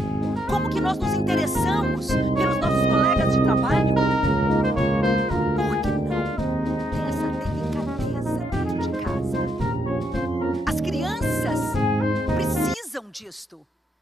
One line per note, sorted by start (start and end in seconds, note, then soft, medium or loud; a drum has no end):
0.00 0.40 G#1 medium
0.00 2.05 G#3 medium
0.00 2.05 C4 medium
0.00 0.31 G#4 medium
0.00 0.31 G#5 medium
0.21 0.31 G#3 medium
0.21 0.31 C4 medium
0.21 0.31 D#4 medium
0.21 snare soft
0.35 0.50 A#4 medium
0.35 0.41 A#5 medium
0.35 snare soft
0.48 0.93 D#2 medium
0.48 0.98 D#4 medium
0.48 0.74 C5 medium
0.48 0.74 C6 medium
0.48 concert bass drum medium
0.48 snare medium
0.75 0.85 G#3 medium
0.75 0.85 C4 medium
0.75 0.85 D#4 medium
0.75 0.87 A#4 medium
0.75 0.82 A#5 medium
0.75 snare soft
0.89 snare soft
1.01 1.47 G#1 medium
1.01 2.05 F4 medium
1.01 1.14 G#4 medium
1.01 1.27 G#5 medium
1.01 concert bass drum medium
1.01 snare medium
1.28 1.39 G#3 medium
1.28 1.39 C4 medium
1.28 1.39 D#4 medium
1.28 1.40 C5 loud
1.28 1.53 C6 medium
1.42 snare soft
1.55 2.00 D#2 medium
1.55 1.80 A#4 medium
1.55 1.82 A#5 medium
1.55 concert bass drum medium
1.55 snare medium
1.82 1.92 G#3 medium
1.82 1.92 C4 medium
1.82 1.92 D#4 medium
1.82 1.94 C5 medium
1.82 1.89 C6 medium
1.96 snare medium
2.08 2.54 C2 medium
2.08 4.19 G#3 medium
2.08 4.20 C4 medium
2.08 2.64 D#4 medium
2.08 2.21 C5 loud
2.08 2.35 C6 medium
2.08 concert bass drum medium
2.08 snare medium
2.35 2.45 G#3 medium
2.35 2.46 C4 medium
2.35 2.46 D#4 medium
2.35 2.61 C#5 loud
2.35 2.61 C#6 medium
2.35 snare medium
2.49 snare soft
2.62 3.03 C2 medium
2.62 2.88 C#4 medium
2.62 3.65 D#5 loud
2.62 3.66 D#6 loud
2.62 concert bass drum medium
2.62 snare medium
2.89 2.99 G#3 medium
2.89 3.14 C4 medium
2.89 2.99 C4 medium
2.89 2.99 D#4 medium
2.89 snare medium
3.03 snare medium
3.16 3.61 C2 medium
3.16 3.66 C4 medium
3.16 concert bass drum medium
3.16 snare medium
3.42 3.52 G#3 medium
3.42 3.52 C4 medium
3.42 3.52 D#4 medium
3.56 snare medium
3.69 4.14 C2 medium
3.69 4.25 D#4 medium
3.69 3.81 G#4 loud
3.69 3.97 G#5 loud
3.69 concert bass drum medium
3.69 snare medium
3.96 4.06 G#3 medium
3.96 4.06 C4 medium
3.96 4.06 D#4 medium
3.96 4.59 A#4 loud
3.96 4.60 A#5 loud
4.10 snare medium
4.23 4.68 C#2 medium
4.23 6.34 G#3 medium
4.23 6.34 A#3 medium
4.23 4.49 C#4 medium
4.23 concert bass drum medium
4.23 snare medium
4.23 crash soft
4.49 4.59 G#3 medium
4.49 4.59 A#3 medium
4.49 4.79 D#4 medium
4.49 4.59 F4 medium
4.49 snare medium
4.63 4.69 C5 loud
4.63 4.70 C6 medium
4.63 snare medium
4.76 5.22 C#2 medium
4.76 5.30 F4 medium
4.76 5.01 C#5 loud
4.76 5.02 C#6 loud
4.76 concert bass drum medium
4.76 snare medium
5.02 5.12 G#3 medium
5.02 5.12 A#3 medium
5.02 5.12 F4 medium
5.02 5.31 C5 loud
5.02 5.29 C6 medium
5.02 snare medium
5.17 snare medium
5.29 5.75 D2 medium
5.29 5.81 F4 medium
5.29 5.57 A#4 loud
5.29 5.58 A#5 medium
5.29 concert bass drum medium
5.29 snare medium
5.56 5.66 G#3 medium
5.56 5.66 A#3 medium
5.56 5.66 F4 medium
5.56 5.82 G#4 loud
5.56 5.84 G#5 medium
5.71 snare soft
5.83 6.29 D2 medium
5.83 6.34 D4 medium
5.83 5.96 G4 medium
5.83 6.11 G5 medium
5.83 concert bass drum medium
5.83 snare medium
6.10 6.20 G#3 medium
6.10 6.20 A#3 medium
6.10 6.20 F4 medium
6.10 6.39 F4 medium
6.10 6.38 F5 medium
6.25 snare soft
6.37 6.82 D#2 medium
6.37 7.41 G#3 medium
6.37 7.45 C4 medium
6.37 6.78 C4 medium
6.37 7.85 D#4 medium
6.37 7.60 D#5 medium
6.37 concert bass drum medium
6.37 snare medium
6.64 6.74 G#3 soft
6.64 6.73 C4 soft
6.64 6.74 D#4 medium
6.64 snare medium
6.79 snare soft
6.91 7.36 D#2 medium
6.91 6.98 C4 medium
6.91 concert bass drum medium
6.91 snare medium
7.04 7.17 C#4 medium
7.17 7.27 G#3 medium
7.17 7.27 C4 soft
7.17 7.27 D#4 medium
7.17 snare medium
7.32 7.44 C4 medium
7.32 snare soft
7.44 7.90 D#2 medium
7.44 8.25 G3 medium
7.44 9.59 D#4 medium
7.44 concert bass drum medium
7.44 snare medium
7.59 7.71 A#3 medium
7.71 7.81 G3 soft
7.71 7.81 A#3 medium
7.71 7.81 D#4 soft
7.84 8.14 C#4 medium
7.84 7.98 C#4 medium
7.84 7.90 C#5 medium
7.98 8.44 A#1 medium
7.98 8.04 C4 medium
7.98 8.11 C5 medium
7.98 concert bass drum medium
7.98 snare medium
8.12 8.39 C4 medium
8.12 8.18 C#4 medium
8.12 8.19 C#5 medium
8.25 8.35 G3 medium
8.25 8.35 A#3 medium
8.25 8.35 D#4 medium
8.25 8.38 D#4 medium
8.25 8.32 D#5 medium
8.39 8.52 C#4 medium
8.39 8.51 F4 medium
8.39 8.52 F5 medium
8.51 8.93 F2 medium
8.51 9.56 G#3 medium
8.51 9.02 D#4 medium
8.51 8.64 G4 medium
8.51 8.60 G5 medium
8.51 concert bass drum medium
8.51 snare medium
8.51 crash soft
8.65 8.71 G#4 medium
8.65 8.79 G#5 medium
8.78 8.89 F3 medium
8.78 8.89 G#3 medium
8.78 8.89 D#4 medium
8.78 8.84 A#4 medium
8.78 snare soft
8.82 8.87 A#5 medium
8.92 8.98 C5 medium
8.92 9.06 C6 medium
8.92 snare medium
9.06 9.51 C2 medium
9.06 9.62 F4 medium
9.06 9.18 C#5 medium
9.06 9.14 C#6 medium
9.06 concert bass drum medium
9.06 snare medium
9.32 9.42 F3 medium
9.32 9.42 G#3 medium
9.32 9.42 D#4 medium
9.32 9.45 C5 medium
9.32 9.58 C6 medium
9.32 snare medium
9.47 snare soft
9.59 10.04 A#1 medium
9.59 10.67 F3 medium
9.59 11.71 C#4 medium
9.59 10.13 G4 medium
9.59 9.72 A#4 medium
9.59 9.85 A#5 medium
9.59 concert bass drum medium
9.59 snare medium
9.85 9.95 F3 medium
9.85 9.96 A#3 medium
9.85 9.95 C#4 medium
9.85 9.98 C#5 medium
9.85 10.14 C#6 medium
10.00 snare medium
10.13 10.58 F2 medium
10.13 10.64 F4 medium
10.13 10.25 C5 medium
10.13 10.41 C6 medium
10.13 concert bass drum medium
10.13 snare medium
10.40 10.50 F3 medium
10.40 10.50 A#3 medium
10.40 10.49 C#4 medium
10.40 10.52 A#4 medium
10.40 10.68 A#5 medium
10.54 snare medium
10.66 11.12 D#2 medium
10.66 11.74 G3 medium
10.66 10.92 D#4 medium
10.66 concert bass drum medium
10.66 snare medium
10.93 11.04 G3 medium
10.93 11.06 C#4 medium
10.93 11.04 C#4 medium
10.93 11.04 D#4 medium
10.93 snare soft
11.07 11.20 A#4 medium
11.07 11.13 A#5 medium
11.07 snare soft
11.20 11.65 A#1 medium
11.20 11.70 D#4 medium
11.20 11.49 C5 medium
11.20 11.27 C6 medium
11.20 concert bass drum medium
11.20 snare medium
11.47 11.57 G3 medium
11.47 11.57 C#4 medium
11.47 11.57 D#4 medium
11.47 11.74 A#4 loud
11.47 11.72 A#5 medium
11.47 snare medium
11.61 snare soft
11.74 12.19 G#2 medium
11.74 12.74 G#3 medium
11.74 12.74 C4 medium
11.74 12.02 G#4 loud
11.74 11.99 G#5 medium
11.74 concert bass drum medium
11.74 snare medium
12.01 12.11 G#3 medium
12.01 12.11 C4 medium
12.01 12.11 D#4 medium
12.01 12.27 C5 loud
12.01 12.28 C6 medium
12.15 snare medium
12.27 12.72 D#2 medium
12.27 12.53 D#4 medium
12.27 12.53 D#5 medium
12.27 concert bass drum medium
12.27 snare medium
12.55 12.65 G#3 medium
12.55 12.65 C4 medium
12.55 12.65 D#4 medium
12.55 12.74 F4 medium
12.55 12.74 F5 medium
12.68 snare medium